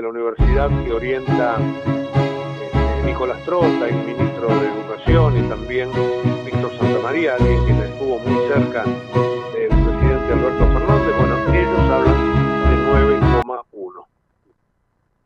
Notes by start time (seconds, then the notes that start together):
0.40 C#2 C#3 E4 G#4 C#5, taiko
0.69 C#3 C#4 E4
1.28 C#3 E4 G#4
1.57 C#3 C#4 E4
1.86 C#3 E4
2.15 C#3 E4 G#4
2.73 C#2 C#3 E4 G#4
3.03 C#3 C#4 E4
3.61 C#3 E4 G#4
3.90 C#3 C#4 E4
4.18 C#3 E4
4.48 C#3 E4 G#4
5.06 B1 B2 F#4 B4 D#5, taiko
5.36 B2 D#4 F#4
5.94 B2 F#4 B4
6.24 B2 D#4 F#4
6.53 B2 F#4
6.81 B2 F#4 B4
7.39 B1 B2 F#4 B4
7.69 B2 D#4 F#4
8.26 B2 F#4 B4
8.55 B2 D#4 F#4
8.83 B2 F#4
9.13 B2 F#4 B4
9.71 C#2 C#3 G#3 E4 G#4 E5, taiko
9.99 C#2 C#3 E4
10.30 C#2 C#3 C#4 E4
10.59 C#2 C#3 E4, taiko
10.88 C#2 C#3 E4 C#5
11.17 C#2 C#3 E4
11.47 C#2 C#3 C#4 E4 A#4
11.76 C#2 C#3 E4
12.05 C#2 C#3 E4 G#4
12.34 C#2 C#3 E4
12.62 C#2 C#3 C#4 E4
12.93 C#2 C#3 E4
13.21 C#2 C#3 E4 F#4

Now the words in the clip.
la universidad que orienta este, Nicolás Trota, el ministro de Educación, y también Víctor Santamaría, alguien que estuvo muy cerca del presidente Alberto Fernández, bueno, ellos hablan de 9,1.